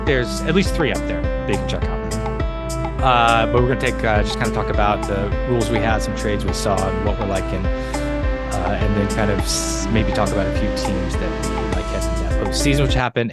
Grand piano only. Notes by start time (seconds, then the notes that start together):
0.07 E4
0.65 C4
0.95 D4
1.24 C4
1.82 A3
2.11 A3
2.40 E4
2.99 C4
3.28 D4
3.57 C4
4.16 A3
4.44 A3
4.74 E4
5.32 C4
5.61 D4
5.90 C4
6.48 A3
6.77 A3
7.06 E4
7.64 C4
7.94 D4
8.23 C4
8.81 A3
9.10 A3
9.39 E4
9.98 C4
10.26 D4
10.55 C4
11.14 A3
11.43 A3
11.72 E4
12.30 C4
12.60 D4
12.89 C4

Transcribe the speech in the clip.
There's at least three up there they can check out. Mm-hmm. Uh, but we're gonna take uh, just kind of talk about the rules we had, some trades we saw, and what we're liking. Uh, and then kind of maybe talk about a few teams that we like heading into that postseason, which happened.